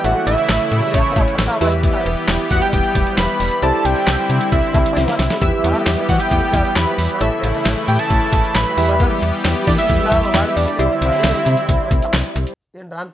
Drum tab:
HH |x-xxx-xxx-xxx-ox|x-xxx-xxx-xxx-ox|x-xxx-xxx-xxx-xx|x-xxx-xxx-xxx-ox|
CP |----x-------x---|----x-------x---|----x-----------|----x-------x---|
SD |----o-------o---|----o-------o---|----o-------oooo|----o-------o---|
BD |--------o-o-----|o-----o-o-o-----|--------o-o-----|o-----o-o-o-----|

HH |x-xxx-xxx-xxx-ox|x-xxx-xxx-xxx-ox|x-xxx-xxx-xxx-xx|
CP |----x-------x---|----x-------x---|----x-------x---|
SD |----o-------o---|----o-------o---|----o-------o---|
BD |--------o-o-----|o-----o-o-o-----|--------o-o-----|